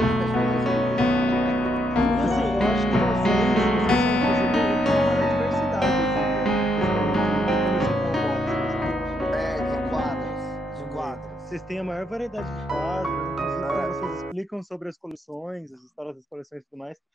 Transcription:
\new Staff \with { instrumentName = "Grand piano" } { \time 6/8 \key b \mixolydian \tempo 4. = 61 << { <b,,, b,,>8 <fis' b' dis''>8 <fis' b' dis''>8 <b,,, b,,>8 <fis' b' dis''>8 <fis' b' dis''>8 | <ais,,, ais,,>8 <fis' cis'' fis''>8 <fis' cis'' fis''>8 <b,,, b,,>8 <fis' dis'' fis''>8 <fis' dis'' fis''>8 | \key cis \minor <fis,, fis,>8 <dis' dis'' a''>8 <dis'' a''>8 <fis,, fis,>8 <dis' dis'' a''>8 <dis' dis'' a''>8 | <gis,, gis,>8 <dis' dis'' gis''>8 <dis' dis'' gis''>8 <gis,, gis,>8 <dis' dis'' gis''>8 <dis' dis'' gis''>8 |
<a,,, a,,>8 <fis' cis'' fis''>8 <fis' cis'' fis''>8 <a,,, a,,>8 <fis' cis'' fis''>8 <fis' cis'' fis''>8 | <gis,, dis' dis'' gis''>2. | cis,8 <cis' e' gis' b'>8 <cis' e' gis' cis''>8 <cis' e' gis' dis''>8 <cis' e' gis' cis''>8 <cis' e' gis' b'>8 | } \\ { a8 b8 cis'8 b4. | ais4 gis8 fis8 gis8 a8 | b8 cis'8 dis'8 cis'4. | bis4 gis8 fis8 gis8 bis8 |
cis'8 dis'8 e'8 dis'8 cis'8 b8 | bis4. r4. | r8 b''8 cis'''8 dis'''8 cis'''8 b''8 | } >> }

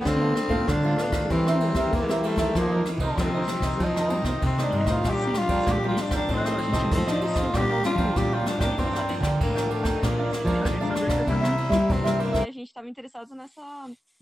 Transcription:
<<
  \new Staff \with { instrumentName = "Cavaquinho" } { \time 4/4 \key bes \major \tempo 4 = 96 <d' a' c'' f''>16 <a' c'' f''>16 r16 <a' c'' f''>16 <d' a' c'' f''>16 <a' c'' f''>16 r16 <a' c'' f''>16 <e' bes' c'' e''>16 <bes' c'' e''>8 <bes' c'' e''>8 <bes' c'' e''>16 <e' bes' c'' e''>16 <bes' c'' e''>16 | <f' bes' c'' ees''>16 <bes' c'' ees''>16 r16 <bes' c'' ees''>16 <f' bes' c'' ees''>16 <bes' c'' ees''>16 r16 <bes' c'' ees''>16 <f' bes' c'' ees''>16 <bes' c'' ees''>8 <bes' c'' ees''>8 <bes' c'' ees''>16 <f' bes' c'' ees''>16 <bes' c'' ees''>16 | <d' bes' d'' g''>16 <bes' d'' g''>16 r16 <bes' d'' g''>16 <d' bes' d'' g''>16 <bes' d'' g''>16 r16 <bes' d'' g''>16 <f' a' c'' ees''>16 <a' c'' ees''>8 <a' c'' ees''>8 <a' c'' ees''>16 <f' a' c'' ees''>16 <a' c'' ees''>16 | <d' bes' d'' g''>16 <bes' d'' g''>16 r16 <bes' d'' g''>16 <d' bes' d'' g''>16 <bes' d'' g''>16 r16 <bes' d'' g''>16 <f' bes' d'' g''>16 <bes' d'' g''>8 <bes' d'' g''>8 <bes' d'' g''>16 <f' bes' d'' g''>16 <bes' d'' g''>16 |
<aes' bes' d'' f''>16 <bes' d'' f''>16 r16 <bes' d'' f''>16 <aes' bes' d'' f''>16 <bes' d'' f''>16 r16 <bes' d'' f''>16 <e' bes' c'' e''>16 <bes' c'' e''>8 <bes' c'' e''>8 <bes' c'' e''>16 <e' bes' c'' e''>16 <bes' c'' e''>16 | }
  \new Staff \with { instrumentName = "Tenor saxophone" } { \time 4/4 \key bes \major c'4 d'4 c'4 bes8 a8 | bes8 r8 c'4 ees'4 c'16 d'16 ees'16 f'16 | g'8 f'8 g'16 f'16 d'16 d'16 c'4 c'16 d'16 ees'16 f'16 | g'8 f'8 g'16 f'16 d'16 d'16 c'8 r8 bes8 a8 |
bes4 d'4 e'4 c'8 bes8 | }
  \new Staff \with { instrumentName = "Nylon-string guitar" } { \time 4/4 \key bes \major << { <a c' f'>8 r16 <a c' f'>8 <a c' f'>8. <bes c' g'>8. <bes c' g'>8 <bes c' g'>8 <ees bes c'>16~ | <ees bes c'>8. r16 <ees bes c'>16 r16 <ees bes c'>8. r16 <ees bes c'>8. <ees bes c'>8. | <g c' d'>8. <g c' d'>8 <g c' d'>8. <f c' ees'>8. <f c' ees'>8 <f c' ees'>8. | <g d' f'>16 r16 <g d' f'>8 <g d' f'>16 r16 <g d' f'>8 <f bes d'>8 <f bes d'>8 r16 <f d'>8. |
<f aes d'>8 r16 <f aes d'>8 <f aes d'>8. <g bes e'>8 r16 <g bes e'>8 <g bes e'>8 <ees a c'>16 | } \\ { d4 a,4 e4 e4 | f,4 c4 f,4 c4 | bes,4 f4 a,4 a,4 | bes,4 f4 g,4 d4 |
bes,4 f,4 c4 g,4 | } >> }
  \new Staff \with { instrumentName = "Nylon-string guitar" } { \clef bass \time 4/4 \key bes \major d8 r16 a,16 d8 r16 ees16 e8. g16 e4 | f8 r16 c16 f8 r16 c16 f8. c16 c8 g,16 a,16 | bes,8 r16 f16 bes,8 r16 bes,16 a,8. c16 f4 | bes,8 r16 f16 bes,8 r16 a,16 g,8. d16 a,4 |
bes,8 r16 f16 bes,8 r16 ces16 c8. g16 c4 | }
  \new DrumStaff \with { instrumentName = "Drums" } \drummode { \time 4/4 <bd cymr ss>8 <cymr ss>16 <bd cymr>16 <bd cymr ss>8 <cymr ss>16 <bd cymr ss>16 <bd cymr>16 ss16 cymr16 <bd cymr ss>16 <bd cymr>16 ss16 cymr16 <bd cymr ss>16 | <bd cymr ss>8 <cymr ss>16 <bd cymr>16 <bd cymr ss>8 <cymr ss>16 <bd cymr ss>16 <bd cymr>16 ss16 cymr16 <bd cymr ss>16 <bd cymr>16 ss16 cymr16 <bd cymr ss>16 | <bd cymr ss>8 <cymr ss>16 <bd cymr>16 <bd cymr ss>8 <cymr ss>16 <bd cymr ss>16 <bd cymr>16 ss16 cymr16 <bd cymr ss>16 <bd cymr>16 ss16 cymr16 <bd cymr ss>16 | <bd cymr ss>8 <cymr ss>16 <bd cymr>16 <bd cymr ss>8 <cymr ss>16 <bd cymr ss>16 <bd cymr>16 ss16 cymr16 <bd cymr ss>16 <bd cymr>16 ss16 cymr16 <bd cymr ss>16 |
<bd cymr ss>8 <cymr ss>16 <bd cymr>16 <bd cymr ss>8 <cymr ss>16 <bd cymr ss>16 <bd cymr>16 ss16 cymr16 <bd cymr ss>16 <bd cymr>16 ss16 cymr16 <bd cymr ss>16 | }
>>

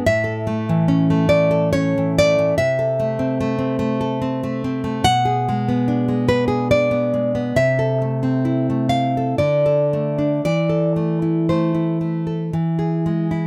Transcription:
\new Staff \with { instrumentName = "Nylon-string guitar" } { \time 3/4 \key a \major \tempo 4 = 71 << { e''4. d''8 cis''8 d''8 | \key a \minor e''2. | fis''4. b'8 d''4 | e''4. f''8 d''4 |
d''4 c''4 r4 | } \\ { a,16 a'16 a16 e16 cis'16 a16 cis'16 a'16 cis'16 e16 a16 e16 | c16 a'16 a16 c'16 a16 c'16 a16 a'16 c'16 a16 c'16 a16 | b,16 gis'16 gis16 b16 d'16 gis16 d'16 gis'16 d'16 b16 gis16 b16 | c16 a'16 a16 c'16 e'16 a16 e'16 a'16 d16 a'16 a16 d'16 |
e16 a'16 a16 e'16 a16 e'16 a16 a'16 e16 gis'16 gis16 e'16 | } >> }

